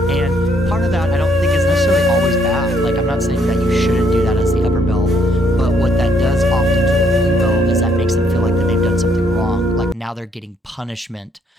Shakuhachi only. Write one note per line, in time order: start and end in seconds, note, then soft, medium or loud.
0.00 0.47 A#4 medium
0.46 1.04 C5 medium
1.02 2.78 C#5 loud
2.76 3.34 A4 medium
3.35 4.77 A4 medium
5.07 5.67 A#4 medium
5.65 5.71 D#5 medium
5.70 7.41 C#5 loud
7.40 7.89 C5 medium
7.89 7.98 C5 medium
7.96 8.13 A4 medium
8.13 9.92 A#4 medium